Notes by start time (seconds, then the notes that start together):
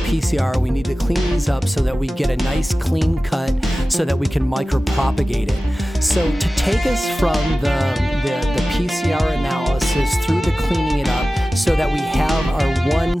0.08 G1 A#3
0.23 F3, kick, closed hi-hat
0.38 G2 D4, closed hi-hat
0.54 G2 F3, kick, closed hi-hat
0.69 G1 A#3
0.85 F3, kick, closed hi-hat
1.00 G1 A#3, closed hi-hat
1.15 G1 F3, snare, closed hi-hat
1.31 G1 D4
1.46 F3, kick, closed hi-hat
1.62 G2 A#3, closed hi-hat
1.77 F1 F3, kick, closed hi-hat
1.93 F1 C4
2.08 F3, closed hi-hat
2.24 F1 F4, closed hi-hat
2.39 F1 F3, snare, closed hi-hat
2.55 F1 C4
2.70 F3, kick, closed hi-hat
2.86 F2 C4, closed hi-hat
3.01 F2 F3, kick, closed hi-hat
3.17 F1 F4
3.32 F3, closed hi-hat
3.47 F1 C4, closed hi-hat
3.63 F1 F3, snare, closed hi-hat
3.78 F1 C4
3.94 F3, closed hi-hat
4.10 F2 F4, closed hi-hat
4.25 C2 G3, kick, closed hi-hat
4.41 C2 D4
4.56 G3, closed hi-hat
4.71 C2 D4, closed hi-hat
4.87 C2 G3, snare, closed hi-hat
5.02 C2 D#4
5.18 G3, kick, closed hi-hat
5.33 G1 D4, closed hi-hat
5.49 G1 G3, kick, snare, closed hi-hat, reverse cymbal
5.64 C2 D4
5.79 G3, kick, closed hi-hat
5.95 C2 D#4, closed hi-hat
6.10 C2 G3, snare, closed hi-hat
6.26 G1 D4
6.41 G3, kick, closed hi-hat
6.57 C2 D4, closed hi-hat
6.72 G1 F3 F4, kick, closed hi-hat, crash
6.88 G1 A#3
7.03 F3, closed hi-hat
7.19 G1 D4, closed hi-hat
7.34 G1 F3, snare, closed hi-hat
7.50 G1 A#3
7.65 F3 D4, kick, closed hi-hat
7.80 G2 A#3, closed hi-hat
7.96 G2 F3, kick, closed hi-hat
8.11 G1 D4
8.27 F3, closed hi-hat
8.42 G1 A#3, closed hi-hat
8.58 G1 F3, snare, closed hi-hat
8.73 G1 A#3
8.89 F3 F4, closed hi-hat
9.04 G2 D4, closed hi-hat
9.20 G1 F3, kick, closed hi-hat
9.35 G1 A#3
9.51 F3, closed hi-hat
9.66 G1 A#3, closed hi-hat
9.82 G1 F3 A4, snare, closed hi-hat
9.97 G1 D4
10.13 F3, kick, closed hi-hat
10.28 G2 A#3, closed hi-hat
10.44 G2 F3, kick, closed hi-hat
10.59 G1 A#3
10.74 F3, kick, closed hi-hat
10.90 G1 D4, closed hi-hat
11.05 G1 F3 G4, snare, closed hi-hat
11.21 G1 A#3
11.36 F3, kick, closed hi-hat
11.52 G2 A#3, closed hi-hat
11.67 F1 F3 G4, kick, closed hi-hat
11.83 F1 F4
11.98 F3, closed hi-hat
12.14 F1 C4, closed hi-hat
12.29 F1 F3, snare, closed hi-hat
12.45 F1 C4
12.60 F3 F4, kick, closed hi-hat
12.76 F2 F4, closed hi-hat
12.91 F2 F3, kick, closed hi-hat
13.07 F1 C4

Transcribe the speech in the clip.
PCR we need to clean these up so that we get a nice clean cut so that we can micropropagate it. So to take us from the, the, the PCR analysis through the cleaning it up so that we have our one